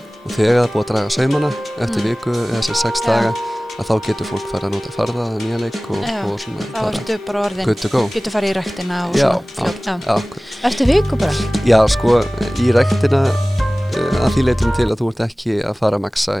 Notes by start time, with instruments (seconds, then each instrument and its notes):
Already playing: synth texture G4, hammered dulcimer C5 D5
0.13 ride, maracas
0.29 snare, ride, maracas
0.47 snare, maracas
0.62 hammered dulcimer G4, ride, maracas
0.81 maracas
0.96 ride, maracas
1.16 snare, maracas
1.31 hammered dulcimer C5, ride, maracas
1.50 snare, maracas
1.65 ride, maracas
1.84 maracas
1.99 ride, maracas
2.19 maracas
2.34 open hi-hat, maracas
2.52 snare, maracas
2.67 hammered dulcimer A#4, ride, maracas
2.86 ride, maracas
3.01 ride, maracas
3.20 snare, maracas
3.35 ride, maracas
3.56 maracas
3.69 ride, maracas
3.89 maracas
4.03 hammered dulcimer G4, ride, maracas
4.23 snare, maracas
4.36 ride, maracas
4.56 ride, maracas
4.73 ride, maracas
4.91 maracas
5.06 ride, maracas
5.25 maracas
5.40 ride, maracas
5.59 ride, maracas
5.72 snare, ride, maracas
5.92 snare, maracas
6.07 ride, maracas
6.27 maracas
6.40 ride, maracas
6.59 snare, maracas
6.75 ride, maracas
6.94 snare, maracas
7.09 ride, maracas
7.29 maracas
7.43 ride, maracas
7.63 maracas
7.77 open hi-hat, maracas
7.97 snare, maracas
8.11 ride, maracas
8.31 ride, maracas
8.46 ride, maracas
8.64 snare, maracas
8.80 ride, maracas
8.99 maracas
9.13 snare, ride, maracas
9.33 maracas
9.48 ride, maracas
9.67 snare, ride, maracas
9.83 maracas
10.01 ride, maracas
10.16 snare, ride, maracas
10.37 maracas
10.51 ride, maracas
10.71 snare, maracas
10.85 upright bass G1, hammered dulcimer G4, kick, ride, maracas
11.05 ride, maracas
11.20 hammered dulcimer G4, snare, ride, maracas
11.39 snare, maracas
11.53 snare, ride, maracas
11.73 maracas
11.87 hammered dulcimer D5, kick, ride, maracas
12.07 snare, maracas
12.21 ride, maracas
12.41 snare, maracas
12.55 upright bass G2, ride, maracas
12.76 hammered dulcimer D#5, maracas
12.90 snare, ride, maracas
13.09 maracas
13.25 hammered dulcimer D5, open hi-hat, maracas
13.44 maracas
13.58 hammered dulcimer C5, kick, ride, maracas
13.78 ride, maracas
13.92 hammered dulcimer D5, ride, maracas
14.10 upright bass F1, snare, maracas
14.27 snare, ride, maracas
14.46 maracas
14.60 hammered dulcimer A#4, kick, ride, maracas
14.80 maracas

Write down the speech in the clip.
Og þegar það er búið að draga saumana eftir Mm. viku eða sér sex Já. daga að þá getur fólk fara að nota farða að nýja leik og, Já, og svona þá bara ertu bara orðin, getur farið í rektina og já, svona akkurat. Eftir viku bara? já, sko, í rektina uh, að því leitinu til að þú ert ekki að fara að maksa